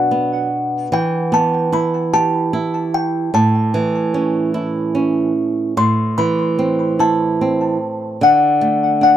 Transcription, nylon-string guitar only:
0.00 0.88 B2 medium
0.00 0.47 F#3 soft
0.00 0.10 B3 soft
0.00 0.88 D4 soft
0.11 0.89 B3 soft
0.92 3.29 E3 medium
1.32 2.89 B3 soft
1.72 2.52 E4 soft
2.13 3.30 G4 soft
2.53 3.31 E4 soft
3.34 5.73 A2 medium
3.74 5.32 E3 soft
4.14 4.93 C#4 soft
4.54 5.73 E4 soft
4.95 5.74 C#4 soft
5.77 8.17 A2 medium
6.18 7.77 E3 soft
6.59 7.40 C4 soft
6.99 8.17 E4 soft
7.41 8.19 C4 soft
8.21 9.16 D3 medium
8.61 9.16 A3 soft
9.01 9.16 D4 soft

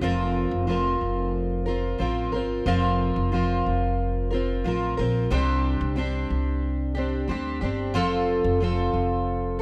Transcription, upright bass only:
0.01 0.48 F1 medium
0.51 0.97 F1 medium
1.01 1.97 F1 medium
2.00 2.33 A1 medium
2.33 2.64 G1 medium
2.66 3.12 F1 loud
3.16 3.62 F1 medium
3.66 4.61 F1 medium
4.65 4.96 A1 medium
4.99 5.29 A#1 medium
5.31 5.77 C2 loud
5.81 6.26 C2 medium
6.30 7.25 C2 medium
7.29 7.59 D2 medium
7.62 7.95 G1 medium
7.95 8.41 F1 loud
8.44 8.90 F1 medium
8.94 9.62 F1 medium

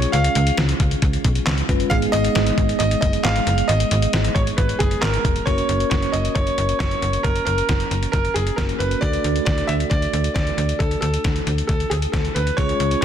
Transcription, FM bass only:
0.13 0.29 C#2 loud
0.36 0.51 C#2 loud
0.58 0.73 C#2 loud
0.80 0.96 C#2 loud
1.02 1.18 C#2 loud
1.25 1.40 B1 loud
1.47 1.62 C#2 medium
1.69 1.85 F#1 medium
1.91 2.07 G#1 loud
2.13 2.29 G#1 loud
2.36 2.51 G#1 loud
2.58 2.73 G#1 loud
2.80 2.96 G#1 loud
3.02 3.18 F#1 loud
3.25 3.40 G#1 loud
3.47 3.62 F#1 loud
3.69 3.85 G#1 loud
3.91 4.07 G#1 loud
4.14 4.29 G#1 loud
4.36 4.51 G#1 loud
4.58 4.74 G#1 loud
4.80 4.96 F#1 loud
5.02 5.18 G#1 loud
5.25 5.40 F1 medium
5.47 5.62 F#1 loud
5.69 5.85 F#1 loud
5.91 6.07 F#1 loud
6.14 6.29 F#1 medium
6.36 6.51 F#1 loud
6.58 6.74 F#1 loud
6.80 6.96 F#1 loud
7.02 7.18 F#1 loud
7.25 7.40 F#1 loud
7.47 7.62 F#1 loud
7.69 7.85 F#1 loud
7.91 8.07 F#1 loud
8.13 8.29 F#1 loud
8.36 8.51 F#1 loud
8.58 8.73 F#1 loud
8.80 8.96 F#1 loud
9.02 9.18 D2 loud
9.24 9.40 D2 loud
9.47 9.62 D2 loud
9.69 9.84 D2 loud
9.91 10.07 D2 loud
10.13 10.29 D2 loud
10.36 10.51 D2 loud
10.58 10.73 D2 loud
10.80 10.96 D2 loud
11.02 11.18 D2 loud
11.25 11.40 D2 loud
11.47 11.62 D2 loud
11.69 11.85 D2 loud
11.91 12.07 D2 medium
12.14 12.29 D2 loud
12.36 12.51 D2 loud
12.58 12.73 C#2 loud
12.80 12.96 C#2 loud

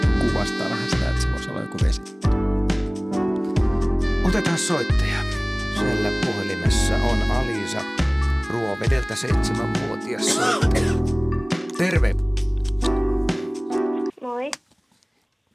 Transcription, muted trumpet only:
0.00 2.22 G4 loud
4.02 4.29 D5 loud
4.28 4.92 C5 loud
4.91 5.37 D#5 loud
5.35 5.78 D5 loud
5.79 6.68 C5 loud
6.66 7.57 C#5 loud
7.55 8.01 B4 medium
7.99 8.45 A4 medium
8.44 8.87 G#4 medium
8.88 9.33 G#4 medium
9.32 10.19 A4 medium

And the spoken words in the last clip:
kuvastaa vähän sitä, että se voisi olla joku vesilintu. Otetaan soittaja. Siellä puhelimessa on Alisa Ruovedeltä seitsemänvuotias soittaja. Terve. Moi.